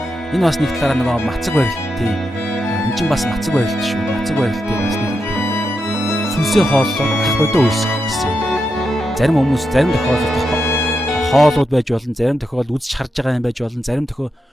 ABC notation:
X:1
M:4/4
L:1/16
Q:1/4=104
K:E
V:1 name="Violin"
z4 c d2 e g2 b2 g2 f2 | e2 a2 g2 f2 e2 d2 c2 e2 | [K:Emix] g4 b4 e'4 d'4 | c'4 b4 a6 z2 |
z4 c ^d2 e g4 f4 |]
V:2 name="Violin"
E8 E4 E4 | E4 E4 E8 | [K:Emix] E D E D E D E D E D E D E D E D | E C E C E C E C F A F A F A F A |
A12 A4 |]
V:3 name="Viola"
B,8 B,4 B,4 | B,4 B,4 B,8 | [K:Emix] G, B, G, B, G, B, G, B, G, B, G, B, G, B, G, B, | C A, C A, C A, C A, F, A, F, A, F, A, F, A, |
B,12 B,4 |]
V:4 name="Cello" clef=bass
E,,12 F,,4 | G,,16 | [K:Emix] G,,4 G,,4 G,,4 G,,4 | A,,4 A,,4 D,,4 D,,4 |
^D,,16 |]